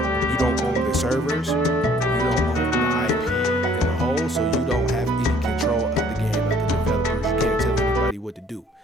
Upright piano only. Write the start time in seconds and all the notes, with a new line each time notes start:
0.03 G3 G4 G5
0.39 C3 C4 C5
0.57 G3 G4 G5
0.76 C4 C5 C6
1.11 D3 D4 D5
1.48 D3 D4 D5
1.84 E3 E4 E5
2.19 B3 B4 B5
2.56 D#3 D#4 D#5
2.74 B2 B3 B4
3.09 D#3 D#4 D#5
3.45 B3 B4 B5
3.63 F#3 F#4 F#5
4.00 B3 B4 B5
4.35 E3 E4 E5
4.70 G3 G4 G5
5.06 B3 B4 B5
5.44 F#3 F#4 F#5
5.62 D3 D4 D5
5.97 F#3 F#4 F#5
6.33 D4 D5 D6
6.51 A3 A4 A5
6.86 B3 B4 B5
7.23 E3 E4 E5
7.59 G3 G4 G5
7.95 B3 B4 B5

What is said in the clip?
you don't own the servers, you don't own the IP in the whole, so you don't have any control of the game of the developers. You can't tell anybody what to do.